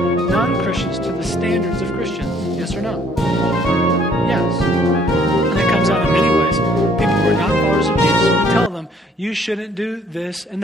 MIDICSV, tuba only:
0, 0, Header, 1, 2, 480
1, 0, Start_track
1, 0, Tempo, 480000
1, 285, Time_signature, 2, 2, 24, 8
1, 8662, End_track
2, 0, Start_track
2, 0, Title_t, "Tuba"
2, 0, Program_c, 0, 58
2, 0, Note_on_c, 0, 41, 68
2, 208, Note_off_c, 0, 41, 0
2, 298, Note_on_c, 0, 34, 79
2, 691, Note_off_c, 0, 34, 0
2, 772, Note_on_c, 0, 36, 60
2, 1168, Note_off_c, 0, 36, 0
2, 1247, Note_on_c, 0, 41, 67
2, 1645, Note_off_c, 0, 41, 0
2, 1722, Note_on_c, 0, 36, 62
2, 2094, Note_off_c, 0, 36, 0
2, 2214, Note_on_c, 0, 41, 55
2, 2609, Note_off_c, 0, 41, 0
2, 2688, Note_on_c, 0, 36, 62
2, 3085, Note_off_c, 0, 36, 0
2, 3170, Note_on_c, 0, 34, 84
2, 3566, Note_off_c, 0, 34, 0
2, 3642, Note_on_c, 0, 41, 85
2, 4042, Note_off_c, 0, 41, 0
2, 4123, Note_on_c, 0, 34, 85
2, 4522, Note_off_c, 0, 34, 0
2, 4603, Note_on_c, 0, 41, 90
2, 5002, Note_off_c, 0, 41, 0
2, 5078, Note_on_c, 0, 39, 84
2, 5480, Note_off_c, 0, 39, 0
2, 5553, Note_on_c, 0, 34, 89
2, 5957, Note_off_c, 0, 34, 0
2, 6039, Note_on_c, 0, 39, 88
2, 6440, Note_off_c, 0, 39, 0
2, 6514, Note_on_c, 0, 34, 93
2, 6918, Note_off_c, 0, 34, 0
2, 6993, Note_on_c, 0, 32, 95
2, 7397, Note_off_c, 0, 32, 0
2, 7476, Note_on_c, 0, 39, 88
2, 7878, Note_off_c, 0, 39, 0
2, 7960, Note_on_c, 0, 34, 91
2, 8361, Note_off_c, 0, 34, 0
2, 8444, Note_on_c, 0, 34, 94
2, 8662, Note_off_c, 0, 34, 0
2, 8662, End_track
0, 0, End_of_file